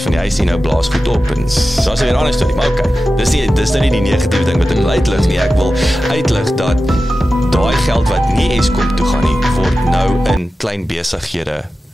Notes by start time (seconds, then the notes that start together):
0.08 E1 B2, kick, closed hi-hat
0.19 closed hi-hat
0.29 closed hi-hat
0.40 G1, kick, closed hi-hat
0.50 B3, closed hi-hat
0.72 G1 B4, kick, closed hi-hat
0.82 closed hi-hat
0.93 B2, clap, closed hi-hat
1.04 closed hi-hat
1.14 G1, kick, closed hi-hat
1.25 closed hi-hat
1.35 B2, closed hi-hat
1.57 E1 B3, kick
1.67 closed hi-hat
1.78 E1 B2 E5, kick, closed hi-hat
1.89 closed hi-hat
1.99 D#5, clap, closed hi-hat
2.10 E1, kick, closed hi-hat
2.20 B3 B4, closed hi-hat
2.42 E1 B4 C5, kick, open hi-hat
2.53 closed hi-hat
2.63 B2 B4, clap, closed hi-hat
2.74 closed hi-hat
2.84 E1, kick, closed hi-hat
2.96 A4, closed hi-hat
3.06 B2 G4, closed hi-hat
3.27 D#1 B3, kick
3.38 closed hi-hat
3.48 A1 C3 A4, kick, closed hi-hat
3.59 closed hi-hat
3.69 D#5, closed hi-hat
3.80 A1, kick, closed hi-hat
3.90 C4 B4, closed hi-hat
4.01 C2
4.12 E2 A4 C5, kick, closed hi-hat
4.23 closed hi-hat
4.33 C3 B4, clap, closed hi-hat
4.44 closed hi-hat
4.54 A1, kick, closed hi-hat
4.65 A4, closed hi-hat
4.76 C3 G4, closed hi-hat
4.97 A1 C4, kick
5.08 closed hi-hat
5.18 A1 C3 A4, kick, closed hi-hat
5.30 closed hi-hat
5.40 D#5, clap, closed hi-hat
5.50 A1, kick, closed hi-hat
5.61 C4 B4, closed hi-hat
5.82 A1 A4 C5, kick, open hi-hat
5.93 closed hi-hat
6.03 C3 B4, clap, closed hi-hat
6.14 closed hi-hat
6.25 A2, kick, closed hi-hat
6.36 A4, closed hi-hat
6.46 C3 G4, closed hi-hat
6.67 A1 C4, kick
6.78 closed hi-hat
6.88 E1 B1 G2 B2 E3 G3 E4 B4 E6, kick, closed hi-hat, crash
7.00 closed hi-hat
7.10 D#6, closed hi-hat
7.21 G1, kick
7.31 B3 B5, closed hi-hat
7.42 closed hi-hat
7.52 G1 B1 G2 E3 B4 C6, kick
7.63 closed hi-hat
7.73 B2 B5, clap, closed hi-hat
7.84 closed hi-hat
7.95 G1, kick, closed hi-hat
8.06 A5, closed hi-hat
8.16 B2 G5, closed hi-hat
8.23 closed hi-hat
8.30 closed hi-hat
8.38 E1 B3, kick, closed hi-hat
8.59 E1 B2 E6, kick, closed hi-hat
8.70 closed hi-hat
8.80 D#6, clap, closed hi-hat
9.01 B3 B5, closed hi-hat
9.12 closed hi-hat
9.23 E1 B4 C6, kick, open hi-hat
9.33 closed hi-hat
9.44 B2 B5, clap, closed hi-hat
9.55 closed hi-hat
9.65 E1, kick, clap, closed hi-hat
9.77 A5, closed hi-hat
9.86 B2 G5, closed hi-hat
9.94 closed hi-hat
10.01 closed hi-hat
10.08 B3, closed hi-hat
10.29 A1 C2 A2 C3 E3 A3 C5 A5, kick, closed hi-hat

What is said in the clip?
van die huis nie. Nou blaas goed op en so is 'n weer ander storie. Maar okay, dis nie dis nou nie die negatiewe ding wat ek wil uitlig nie. Ek wil uitlig dat daai geld wat nie Eskom toe gaan nie, word nou in klein besighede